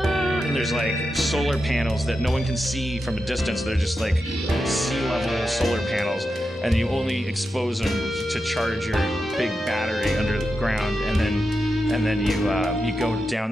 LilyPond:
<<
  \new Staff \with { instrumentName = "Electric slide guitar" } { \time 12/8 \key c \mixolydian \tempo 4. = 54 r1. | <c' a'>8 <e' c''>8 <bes' d''>8 c''2 r4 bes'4. | g'8 ees''8 c''4. g'8 ees'2. | }
  \new Staff \with { instrumentName = "Upright piano" } { \time 12/8 \key c \mixolydian << { r1. | r1. | r1 r4 f''8 a''8 | } \\ { <e' g' bes' d''>1. | <bes e' g' d''>1. | <ees' g' a' c''>1. | } >> }
  \new Staff \with { instrumentName = "Tonewheel organ" } { \time 12/8 \key c \mixolydian g'8 bes'4 r8 <ees'' e''>4 d''8 c''8 c''4 bes'4 | <des f a b c' d' e' f' g' a' b' c'' d''>8 <c' e' g' bes'>1~ <c' e' g' bes'>4. | <c' ees' f' a'>1. | }
  \new Staff \with { instrumentName = "Tonewheel organ" } { \clef bass \time 12/8 \key c \mixolydian <d e bes>4. <d e bes>8 r1 | r1. | r1. | }
  \new Staff \with { instrumentName = "Clean electric guitar" } { \time 12/8 \key c \mixolydian r4. <c g bes e'>8 r2 r8 <c g bes e'>8 r4 | <c g bes e'>8 r4 <c g bes e'>8 r2 r8 <c g bes e'>8 r4 | <f c' ees' a'>8 r4 <f c' ees' a'>8 r2 r8 <f c' ees' a'>8 r4 | }
  \new Staff \with { instrumentName = "Upright bass" } { \clef bass \time 12/8 \key c \mixolydian e,4. d,4. c,4. e,4. | c,4. f,4. g,4. e,4. | f,4. f,,4. a,,4. bes,,4. | }
  \new DrumStaff \with { instrumentName = "Drums" } \drummode { \time 12/8 <bd cymr>8 cymr8 cymr8 <cymr sn>8 cymr8 <bd cymr>8 <bd cymr sn>8 cymr8 cymr8 bd8 bd16 sn16 bd8 | <bd cymr>8 cymr8 cymr8 <cymr sn>8 cymr8 cymr8 <bd cymr>8 cymr8 cymr8 <cymr sn>8 cymr8 <cymr sn>8 | <bd cymr>8 cymr8 cymr8 <cymr sn>8 cymr8 cymr8 <bd cymr sn>8 cymr8 cymr8 <cymr sn>8 cymr8 cymr8 | }
>>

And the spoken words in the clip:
And there's like solar panels that no one can see from a distance. They're just like sea level solar panels, and you only expose them to charge your big battery underground, and then and then you uh, you go down